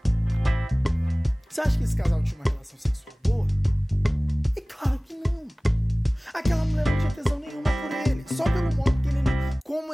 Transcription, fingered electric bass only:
X:1
M:4/4
L:1/16
Q:"Swing 16ths" 1/4=75
K:Am
V:1 name="Fingered electric bass" clef=bass
A,,,3 C,, E,,2 z2 A,,,2 A,,, z4 z | G,,,3 G,,, D,,2 z6 A,,,2 z2 | A,,,2 G,,, z6 z A,,,2 C,,4 |]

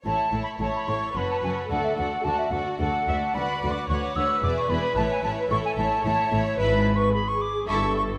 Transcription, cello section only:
X:1
M:3/4
L:1/8
Q:1/4=110
K:A
V:1 name="Cello section" clef=bass
A,, A,, A,, A,, F,, F,, | D,, D,, D,, D,, D,, D,, | D,, D,, D,, D,, E,, E,, | A,, A,, A,, A,, A,, A,, |
G,,2 z2 =G,,2 |]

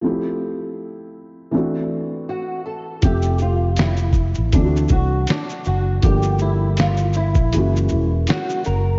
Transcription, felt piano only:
X:1
M:4/4
L:1/8
Q:"Swing 16ths" 1/4=80
K:F
V:1 name="Felt piano"
[F,A,CEG]4 [E,A,CD^F]4 | [F,A,CGe]4 [E,A,CDF^F]4 | [F,A,B,DG]4 [_F,_A,B,_D_G]4 |]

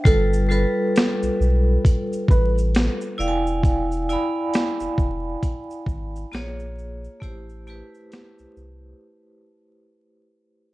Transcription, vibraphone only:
X:1
M:4/4
L:1/8
Q:"Swing 16ths" 1/4=67
K:Am
V:1 name="Vibraphone"
[G,FAB] [G,FAB]4 z2 [Edfg^g]- | [Edfg^g] [Edfb]4 z [_B,F_A_d]2 | [A,EGc] [A,EGB]4 z3 |]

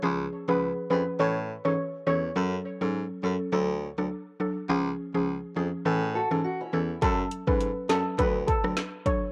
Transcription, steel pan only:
X:1
M:4/4
L:1/16
Q:"Swing 16ths" 1/4=103
K:F#m
V:1 name="Steel pan"
z3 B z2 B z c z2 c z2 c z | z16 | z16 | A2 z B2 z A2 B z A z3 c z |]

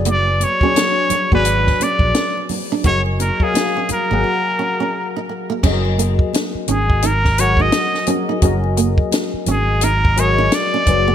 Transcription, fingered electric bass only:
X:1
M:4/4
L:1/16
Q:"Swing 16ths" 1/4=86
K:F#
V:1 name="Fingered electric bass" clef=bass
F,,,3 z4 G,,,3 z A,,, z4 | F,,,3 z4 G,,, z8 | F,,,4 z2 G,,,6 z4 | F,,,4 z2 G,,,6 z2 F,,,2 |]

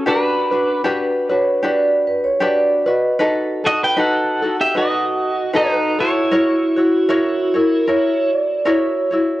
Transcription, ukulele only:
X:1
M:4/4
L:1/8
Q:"Swing" 1/4=77
K:Glyd
V:1 name="Ukulele"
[DFGB] [DFB] [DFGB] [DFB] [DFGB]2 [DFGB] [FB] | [^DFAB] [DFA] [DFAB] [DFA] [DFAB]2 [DFAB] [FA] | [EF^Ac] [EFc] [EFAc] [EFc] [EFA]2 [EFAc] [EFc] |]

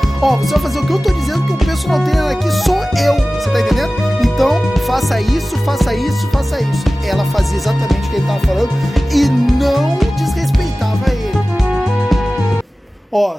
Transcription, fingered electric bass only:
X:1
M:4/4
L:1/16
Q:1/4=114
K:G#dor
V:1 name="Fingered electric bass" clef=bass
C,,2 C,2 C,,2 C,2 C,,2 C,2 C,,2 C,2 | G,,,2 G,,2 G,,,2 G,,2 G,,,2 G,,2 G,,,2 G,,2 | G,,,2 G,,2 G,,,2 G,,2 G,,,2 G,,2 G,,,2 G,,2 | C,,2 C,2 C,,2 C,2 C,,2 C,2 C,,2 C,2 |
C,,2 C,2 C,,2 C,2 C,,2 C,2 C,, C, C,, C, | G,,,2 G,,2 G,,,2 G,,2 G,,,2 G,,2 G,,,2 G,,2 |]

